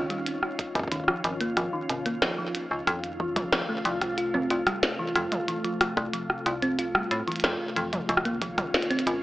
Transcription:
Already playing: D#3 C#4 F4
0.10 G3, closed hi-hat
0.26 closed hi-hat
0.43 cross-stick
0.59 kick, closed hi-hat
0.75 G#1, kick, closed hi-hat
0.79 kick
0.83 kick
0.88 kick
0.92 D#3, kick, closed hi-hat
0.96 kick
1.00 kick
1.04 kick
1.08 F3, cross-stick
1.24 G#1 F3, closed hi-hat
1.41 A#3, closed hi-hat
1.57 G#1 F3, cross-stick, closed hi-hat
1.73 D#3
1.89 G#1 C3, closed hi-hat
2.06 A#3, closed hi-hat
2.22 F3, cross-stick, snare, closed hi-hat
2.38 F3
2.55 closed hi-hat
2.71 C#2
2.87 F2 C3 A3, kick, cross-stick, closed hi-hat
3.04 closed hi-hat
3.20 E3, kick
3.36 C2 F3, kick, closed hi-hat, mid tom
3.52 F3, cross-stick, snare, closed hi-hat
3.69 A3
3.85 C2 F3, closed hi-hat
4.02 cross-stick, closed hi-hat
4.18 F4, closed hi-hat
4.34 C4, mid tom
4.50 C2 F4, closed hi-hat
4.67 G3, cross-stick, closed hi-hat
4.83 snare, closed hi-hat
4.99 E3
5.16 F2, cross-stick, closed hi-hat
5.32 closed hi-hat, mid tom
5.48 E3, closed hi-hat
5.64 F3, closed hi-hat
5.81 F3, cross-stick, closed hi-hat
5.97 C2 A3, kick, closed hi-hat
6.13 F3, closed hi-hat
6.30 cross-stick
6.46 C2 F4, closed hi-hat
6.62 C4, closed hi-hat
6.79 F4, closed hi-hat
6.95 G3, cross-stick
7.11 A2, closed hi-hat
7.27 E3, closed hi-hat
7.32 closed hi-hat
7.36 closed hi-hat
7.40 closed hi-hat
7.44 F2, cross-stick, snare, closed hi-hat
7.76 F2 E3, closed hi-hat
7.93 F3, closed hi-hat, mid tom
8.09 C#2 D#3 F3 C#4 F4, kick, closed hi-hat
8.17 cross-stick
8.25 A#3, closed hi-hat
8.42 F3, kick, closed hi-hat
8.58 G#1, kick, cross-stick, closed hi-hat, mid tom
8.74 F4, snare, closed hi-hat
8.82 closed hi-hat
8.90 C4, closed hi-hat
8.99 closed hi-hat
9.07 G#1 F4, closed hi-hat

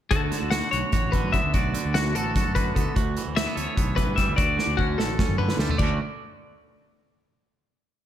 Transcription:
0.11 D2 F#4 A4, kick, closed hi-hat
0.31 D3, snare, closed hi-hat
0.42 D2
0.51 F#4 F#5, snare, closed hi-hat
0.71 B1 F#4 C#5, closed hi-hat
0.92 A1 F#4, kick, snare, closed hi-hat
1.12 D3 B4, kick, closed hi-hat
1.24 F#2
1.32 B3 E5, kick, closed hi-hat
1.44 D2
1.54 B1 D2 F#4 D5, kick, closed hi-hat
1.74 D3, closed hi-hat
1.85 D2
1.94 F#4, snare, closed hi-hat
2.15 A1 F#4 A4, closed hi-hat
2.36 F#2 F#4, kick, snare, closed hi-hat
2.47 F#2
2.55 D3 B4, kick, closed hi-hat
2.75 D2 B3 A4, kick, closed hi-hat
2.95 D2 F#4, kick, closed hi-hat
3.17 E3, closed hi-hat
3.27 D2
3.36 A3 E5, snare, closed hi-hat
3.46 B3
3.55 D2 A4 C#5, closed hi-hat
3.76 B1 B3, kick, closed hi-hat
3.96 E3 B4, kick, closed hi-hat
4.07 G2
4.16 G3 E5, kick, snare, closed hi-hat
4.28 D2
4.36 D2 F#4 D5, kick, closed hi-hat
4.57 D3, snare
4.67 D2
4.77 C#4 F#4, kick
4.97 A1 A4, snare
5.19 F#2 C#4, kick, snare
5.27 F#2, mid tom
5.38 D3 B4, mid tom
5.49 snare
5.58 D2 G3 A4, snare
5.70 A3, floor tom
5.78 D2 D3 A3 D5, kick, crash
5.83 C#4 F#4

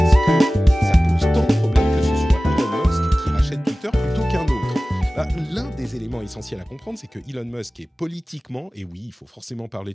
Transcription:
Already playing: D4 F#4 G4 A4 A5
0.00 closed hi-hat
0.12 B5, kick, closed hi-hat
0.27 E3 D4 E4 G4 A4, snare, closed hi-hat
0.40 B5, snare
0.54 G2, closed hi-hat
0.67 G5, kick, open hi-hat
0.81 G2, closed hi-hat
0.94 E2, kick, closed hi-hat
1.09 closed hi-hat
1.21 D2 D4 F#4 G4 A4, closed hi-hat
1.35 snare, closed hi-hat
1.49 A2, snare
1.64 closed hi-hat
1.76 D2 C4 E4 G4 A4, kick, crash
1.90 snare, closed hi-hat
2.03 D2 A5, closed hi-hat
2.18 closed hi-hat
2.30 B5, kick, closed hi-hat
2.45 D2 C4 E4 G4 B4, closed hi-hat
2.58 C6, snare
2.71 C4 E4 G4 A4, snare, closed hi-hat
2.84 E2 E6, kick, open hi-hat
2.99 closed hi-hat
3.12 kick, closed hi-hat
3.26 D2, closed hi-hat
3.39 D3, kick, closed hi-hat
3.53 closed hi-hat
3.67 snare
3.81 closed hi-hat
3.93 B1 B3 D4 F#4 A4, kick, open hi-hat
4.08 snare, closed hi-hat
4.21 A5, closed hi-hat
4.36 closed hi-hat
4.48 B5, kick, closed hi-hat
4.62 B2 B3 D4 F#4 G#4, snare, closed hi-hat
4.70 A4
4.75 B5, snare
4.90 F#2, snare, closed hi-hat
5.01 F#5, kick, open hi-hat
5.17 D2, closed hi-hat
5.30 D2, kick, closed hi-hat
5.45 closed hi-hat
5.57 B1 B3 D4 F#4 G4, closed hi-hat
5.65 A4
5.72 closed hi-hat
5.83 A1, snare
6.00 closed hi-hat
6.11 B1 D#4 F#4 G4 A4, kick, open hi-hat
6.26 snare, closed hi-hat
6.38 B1 A5, closed hi-hat
6.54 closed hi-hat
6.66 B5, kick, closed hi-hat
6.81 B1 D#4 F#4 G4 A4, closed hi-hat
6.94 A5, snare
7.08 D#4 G4 A4 B4, snare, closed hi-hat
7.20 A1 G5, kick, open hi-hat
7.35 closed hi-hat
7.47 kick, closed hi-hat
7.62 B1, closed hi-hat
7.75 D#2, kick, closed hi-hat
7.89 B1, closed hi-hat
8.02 high tom
8.17 B2, mid tom
8.30 mid tom
8.44 C2, floor tom

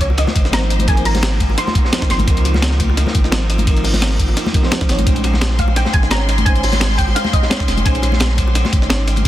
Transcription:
Already playing: C#2 F3 A#3 C4 D#4 F4 A#4 C5
0.00 C#5, kick, closed hi-hat, ride
0.10 high bongo
0.18 D#5, snare, closed hi-hat, ride
0.27 snare, high conga
0.36 G#1, kick, closed hi-hat, ride
0.45 snare
0.52 F3 C4 D#4 C5 A#5, snare, closed hi-hat, ride, high conga
0.70 snare, closed hi-hat, ride
0.79 closed hi-hat, high conga
0.85 F3 C4 D#4 G#5, kick, closed hi-hat, ride
0.91 A#4
0.97 closed hi-hat, ride
1.05 A#5, closed hi-hat, open hi-hat, high bongo
1.15 snare, closed hi-hat, high conga
1.23 snare, closed hi-hat, ride
1.40 kick, closed hi-hat, ride, high conga
1.50 high bongo
1.58 C6, snare, closed hi-hat, ride
1.67 snare, high conga
1.75 kick, closed hi-hat, ride
1.85 snare
1.91 F3 C4 D#4 C5, snare, closed hi-hat, ride, high conga
2.02 kick, snare
2.10 G#1 C6, snare, closed hi-hat, ride
2.19 closed hi-hat, high conga
2.25 C#2 F3 C4, kick, closed hi-hat, ride
2.29 D#4 A#4
2.37 closed hi-hat, ride
2.45 closed hi-hat, ride, high bongo
2.54 snare, high conga
2.62 snare, closed hi-hat, ride
2.71 snare
2.80 kick, closed hi-hat, ride, high conga
2.89 high bongo
2.97 snare, closed hi-hat, ride
3.07 snare, high conga
3.15 G#1, kick, closed hi-hat, ride
3.24 snare
3.31 F3 C4 D#4 C5, snare, closed hi-hat, ride, high conga
3.50 snare, closed hi-hat, ride
3.58 closed hi-hat, high conga
3.64 F3 C4 D#4, kick, closed hi-hat, ride
3.70 A#4
3.77 closed hi-hat, ride
3.84 closed hi-hat, open hi-hat, high bongo
3.94 snare, closed hi-hat, high conga
4.02 snare, closed hi-hat, ride
4.19 kick, closed hi-hat, ride
4.29 high bongo
4.37 snare, closed hi-hat, ride
4.46 snare, high conga
4.53 F3 C4 D#4 A#4, kick, closed hi-hat, ride
4.62 F3 C4 D#4 C5, snare
4.71 snare, closed hi-hat, ride, high conga
4.81 kick, snare
4.88 G#1 F3 C4 D#4 C#5, snare, closed hi-hat, ride
4.99 closed hi-hat, high conga
5.03 A#1 G#3 C#4 D#4 C6, kick, closed hi-hat, ride
5.09 C5
5.16 closed hi-hat, ride
5.24 closed hi-hat, ride, high bongo
5.34 snare, high conga
5.41 snare, closed hi-hat, ride
5.51 snare
5.58 F5, kick, closed hi-hat, ride, high conga
5.68 high bongo
5.76 G5, snare, closed hi-hat, ride
5.85 snare, high conga
5.93 G#1 G#5, kick, closed hi-hat, ride
6.03 snare
6.10 G#3 C#4 D#4 C#5 A#5, snare, closed hi-hat, ride, high conga
6.29 snare, closed hi-hat, ride
6.38 closed hi-hat, high conga
6.43 G#3 C#4 D#4 G#5, kick, closed hi-hat, ride
6.49 C5
6.55 closed hi-hat, ride
6.63 closed hi-hat, open hi-hat, high bongo
6.72 snare, closed hi-hat, high conga
6.80 snare, closed hi-hat, ride
6.98 G5, kick, closed hi-hat, ride
7.08 high bongo
7.15 F5, snare, closed hi-hat, ride
7.25 snare, high conga
7.33 D#5, kick, closed hi-hat, ride
7.42 snare
7.49 G#3 C#4 D#4 C#5, snare, closed hi-hat, ride, high conga
7.60 kick, snare
7.68 F1, snare, closed hi-hat, ride
7.77 closed hi-hat, high conga
7.83 A#1 G#3 C#4 D#4 G#5, kick, closed hi-hat, ride
7.89 C5
7.95 closed hi-hat, ride
8.02 closed hi-hat, ride, high bongo
8.12 snare, high conga
8.20 snare, closed hi-hat, ride
8.30 snare
8.38 kick, closed hi-hat, ride
8.48 high bongo
8.55 snare, closed hi-hat, ride
8.65 snare, high conga
8.72 G#1, kick, closed hi-hat, ride
8.82 snare
8.89 G#3 C#4 D#4 C#5, snare, closed hi-hat, ride, high conga
9.07 snare, closed hi-hat, ride
9.16 closed hi-hat, ride, high conga
9.22 G#3 C#4

